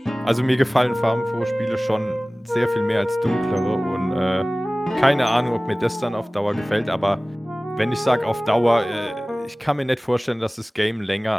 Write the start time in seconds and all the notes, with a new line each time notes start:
0.06 A#2 G#3 C#4 D#4
0.87 A#4
1.40 C5
2.50 A#4
3.04 A#4
3.25 C3 F#3 A#3 F#4
3.31 D#4
3.83 F4
4.07 F#4
4.65 G#4
4.86 F3 A3
4.92 D#4 A4
4.98 F#4
6.54 A#2 D#3 G#3
6.59 C#4
7.47 F4
7.63 F#4
7.83 G#4
8.05 A#4
8.24 G#4
8.46 A#4
8.64 G#4
8.83 F#4
8.93 D#4
9.08 C#4
9.28 A#3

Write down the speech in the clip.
also mir gefallen farbenfrohe Spiele schon sehr viel mehr als dunklere und äh, keine Ahnung, ob mir das dann auf Dauer gefällt, aber wenn ich sage auf Dauer, äh, ich kann mir nicht vorstellen, dass das Game länger